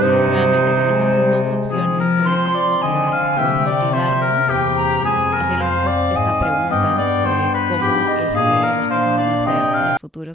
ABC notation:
X:1
M:3/4
L:1/8
Q:1/4=108
K:Cm
V:1 name="Recorder"
c4- c z | z2 c'2 a2 | g2 =e2 g b | a2 f2 a2 |
g4 =b e | f z f2 g2 |]
V:2 name="Oboe"
E4- E z | A B c d e f | =e d c B G2 | A B c d e f |
e d c =B G z | A B c d e f |]
V:3 name="Trombone"
G,2 G, A, G, A, | C2 C4 | C2 C2 C2 | C2 C4 |
=B,4 B, z | D6 |]
V:4 name="Harp"
[EG]6 | [A,CF]6 | [B,CG]4 [B,CG]2 | [A,CF]6 |
[=B,D]4 [B,D]2 | D6 |]
V:5 name="Harp" clef=bass
C,6 | F,4 D,2 | C,4 =E,,2 | F,,4 A,,2 |
G,4 A,,2 | B,,4 C,2 |]
V:6 name="Cello" clef=bass
C,4- C, z | F,4 D,2 | C,4 =E,,2 | F,,4 A,,2 |
G,,4 A,,2 | B,,4 C,2 |]